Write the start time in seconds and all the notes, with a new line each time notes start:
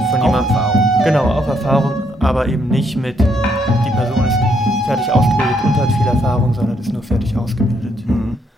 0.00 F#5, taiko high
0.12 taiko high
0.24 G#5, taiko, taiko high
0.37 taiko high
0.50 F#5, taiko low-mid, taiko high
0.62 taiko high
0.74 taiko low-mid, taiko high
0.86 taiko high
0.99 D5, taiko high
1.11 taiko high
1.24 C#5, taiko, taiko mid, taiko high
1.31 D5
1.36 C#5, taiko mid
1.48 D5, taiko mid, taiko high
1.56 C#5
1.60 taiko mid, taiko high
1.64 D5
1.71 C#5, taiko mid, taiko high
1.85 taiko high
1.97 taiko high
2.09 taiko high
2.22 taiko, taiko high
2.46 taiko mid, taiko high
2.59 taiko high
2.70 taiko mid, taiko high
2.83 taiko high
2.95 taiko high
3.07 taiko high
3.19 D5, taiko, taiko low-mid, taiko high
3.24 C#5
3.44 taiko rim, taiko high
3.56 taiko high
3.68 G#5, taiko low-mid, taiko high
3.81 taiko high
3.93 F#5, taiko low-mid, taiko high
4.00 D5
4.05 F#5, taiko high
4.17 taiko, taiko low-mid, taiko high
4.30 taiko low-mid, taiko high
4.42 A5, taiko low-mid
4.47 G#5
4.55 taiko high
4.66 taiko high
4.79 taiko high
4.91 G#5, taiko high
4.98 F#5
5.03 taiko high
5.15 G#5, taiko, taiko low-mid, taiko mid, taiko high
5.27 taiko high
5.40 G5, taiko rim, taiko high
5.55 G#5
5.64 taiko low-mid, taiko mid, taiko high
5.76 taiko low-mid, taiko mid, taiko high
5.88 taiko low-mid, taiko mid, taiko high
6.00 taiko low-mid, taiko mid, taiko high
6.13 taiko, taiko low-mid, taiko mid, taiko high
6.26 taiko low-mid, taiko mid
6.37 taiko low-mid, taiko mid, taiko high
6.49 taiko high
6.62 taiko high
6.74 taiko high
6.86 taiko high
6.99 taiko high
7.11 taiko, taiko low-mid, taiko high
7.23 taiko low-mid
7.35 taiko low-mid, taiko high
7.48 taiko low-mid, taiko high
7.60 taiko low-mid, taiko high
7.73 taiko high
7.85 taiko high
7.97 taiko high
8.09 taiko, taiko high
8.22 taiko high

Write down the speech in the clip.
von Auch jemandem. Erfahrung. Ja. Genau, auch Erfahrung, aber eben nicht mit, die Person ist fertig ausgebildet und hat viel Erfahrung, sondern ist nur fertig ausgebildet. Mhm.